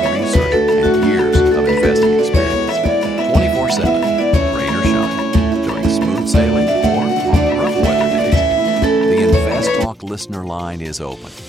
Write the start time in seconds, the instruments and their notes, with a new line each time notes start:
0.02 steel-string acoustic guitar E3 G#3 B3, vibraphone C#5, fiddle C#5, bodhran
0.07 steel-string acoustic guitar E4
0.15 steel-string acoustic guitar E4, fiddle D5
0.21 steel-string acoustic guitar G#3 B3, fiddle C#5
0.33 steel-string acoustic guitar D2 A2 D3 A3 D4 F#4, vibraphone B4, fiddle B4, bodhran
0.45 bodhran
0.52 steel-string acoustic guitar A3 D4 F#4, vibraphone A4, fiddle A4, bodhran
0.57 steel-string acoustic guitar D3
0.68 steel-string acoustic guitar D3 A3 D4 F#4, bodhran
0.83 steel-string acoustic guitar D2 A2 D3 A3 D4 F#4, vibraphone F#4, fiddle F#4, bodhran
1.02 steel-string acoustic guitar D3 A3 D4 F#4, bodhran
1.17 steel-string acoustic guitar D3 A3 D4 F#4, vibraphone A4, fiddle A4, bodhran
1.33 steel-string acoustic guitar D2 A2 D3 A3 D4 F#4, vibraphone F#4, fiddle F#4, bodhran
1.51 steel-string acoustic guitar D3 A3 D4 F#4, vibraphone A4, fiddle A4
1.65 steel-string acoustic guitar D3 A3 D4 F#4, vibraphone B4, fiddle B4, bodhran
1.77 bodhran
1.82 steel-string acoustic guitar D2 A2 D3 A3 D4 F#4, fiddle A4, vibraphone A4, bodhran
2.02 steel-string acoustic guitar D3 A3 D4 F#4, bodhran
2.18 steel-string acoustic guitar D3 A3 D4 F#4, fiddle D5, vibraphone D5
2.34 steel-string acoustic guitar E3 G#3 B3 E4, fiddle C#5, vibraphone C#5, bodhran
2.43 bodhran
2.53 steel-string acoustic guitar G#3 B3 E4, bodhran
2.67 steel-string acoustic guitar E3 G#3 B3, vibraphone E5, fiddle E5, bodhran
2.71 steel-string acoustic guitar E4
2.83 steel-string acoustic guitar E3 G#3 B3 E4, vibraphone D5, fiddle D5, bodhran
3.01 steel-string acoustic guitar E3 G#3 B3 E4, bodhran
3.18 steel-string acoustic guitar G#3 B3 E4, vibraphone E5, fiddle E5, bodhran
3.34 steel-string acoustic guitar E3 G#3 B3 E4, vibraphone E5, fiddle E5, bodhran
3.53 steel-string acoustic guitar G#3 B3 E4
3.68 steel-string acoustic guitar E3 G#3 B3 E4, fiddle F#5, vibraphone F#5, bodhran
3.77 bodhran
3.83 steel-string acoustic guitar E3 G#3 B3 E4, vibraphone E5, fiddle E5, bodhran
4.02 steel-string acoustic guitar E3 G#3 B3 E4, bodhran
4.18 steel-string acoustic guitar G#3 B3 E4, vibraphone D5, fiddle D5
4.33 steel-string acoustic guitar A2 E3 A3 C#4 E4, fiddle C#5, vibraphone C#5, bodhran
4.43 bodhran
4.52 steel-string acoustic guitar A3 C#4 E4, bodhran
4.67 steel-string acoustic guitar E3 A3 C#4 E4, bodhran
4.84 steel-string acoustic guitar A2 E3 A3 C#4 E4, bodhran
5.02 steel-string acoustic guitar E3 A3 C#4 E4, bodhran
5.17 steel-string acoustic guitar A3 C#4 E4, bodhran
5.33 steel-string acoustic guitar A2 E3 A3 C#4 E4, bodhran
5.52 steel-string acoustic guitar A3 C#4 E4
5.67 steel-string acoustic guitar E3 A3 C#4 E4, bodhran
5.77 bodhran
5.83 steel-string acoustic guitar A2 E3 A3 C#4 E4, bodhran
6.01 steel-string acoustic guitar E3 A3 C#4 E4, bodhran
6.17 steel-string acoustic guitar A3 C#4 E4, bodhran
6.34 steel-string acoustic guitar D2 A2 D3 A3 D4 F#4, vibraphone D5, fiddle D5, bodhran
6.53 bodhran
6.59 steel-string acoustic guitar D3 A3 D4 F#4
6.67 steel-string acoustic guitar D3 A3 D4, vibraphone E5
6.71 steel-string acoustic guitar F#4
6.75 steel-string acoustic guitar D3 A3 D4 F#4
6.83 steel-string acoustic guitar D2 A2 D3 A3 D4 F#4, fiddle F#5, vibraphone F#5, bodhran
7.02 bodhran
7.09 steel-string acoustic guitar D3 A3 D4 F#4
7.16 steel-string acoustic guitar D3 A3 D4 F#4
7.24 steel-string acoustic guitar D3 A3 D4 F#4
7.33 steel-string acoustic guitar D2 A2 D3 A3 D4 F#4, vibraphone D5, fiddle D5, bodhran
7.49 fiddle E5, bodhran
7.55 fiddle D5
7.59 steel-string acoustic guitar D3 A3 D4 F#4
7.64 steel-string acoustic guitar D3 A3, fiddle C#5, bodhran
7.69 steel-string acoustic guitar D4 F#4, fiddle D5
7.75 steel-string acoustic guitar D3 A3 D4 F#4
7.83 steel-string acoustic guitar D2 A2 D3 A3 D4 F#4, vibraphone E5, fiddle E5, bodhran
8.01 bodhran
8.08 steel-string acoustic guitar D3 A3 D4 F#4
8.18 steel-string acoustic guitar D3 A3 D4 F#4, fiddle D5, vibraphone D5
8.24 steel-string acoustic guitar D3 A3 D4 F#4
8.32 steel-string acoustic guitar A2 E3 A3 C#4 E4, fiddle E5, vibraphone E5, bodhran
8.51 bodhran
8.58 steel-string acoustic guitar A3 C#4 E4
8.65 steel-string acoustic guitar E3 A3 C#4 E4
8.73 steel-string acoustic guitar A3 C#4 E4
8.82 steel-string acoustic guitar A2 E3 A3 C#4 E4, vibraphone A4, fiddle A4, bodhran
9.01 bodhran
9.08 steel-string acoustic guitar A3 C#4 E4
9.17 steel-string acoustic guitar E3 A3 C#4 E4, bodhran
9.24 steel-string acoustic guitar A3 C#4 E4
9.32 steel-string acoustic guitar A2 E3 A3 C#4 E4, fiddle C#5, vibraphone C#5, bodhran
9.47 vibraphone D5
9.51 fiddle C#5, vibraphone C#5, bodhran
9.59 steel-string acoustic guitar A3 C#4 E4, vibraphone B4
9.65 steel-string acoustic guitar E3 A3 C#4 E4, fiddle C#5, vibraphone C#5, bodhran
9.73 steel-string acoustic guitar A3 C#4 E4
9.80 steel-string acoustic guitar A2 E3 A3 C#4 E4, bodhran